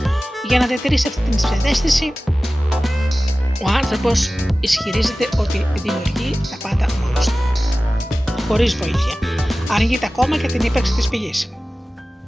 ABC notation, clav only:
X:1
M:4/4
L:1/16
Q:"Swing 16ths" 1/4=108
K:Em
V:1 name="Clav"
z3 [DFGA] z6 [DFGA] z4 z | z3 [CEFA] z6 z [CEFA] z4 | z3 [CEGB] z6 [CEGB] z4 z | z3 [DFAB] z6 z [DFAB] z4 |
z3 [DFGA] z12 |]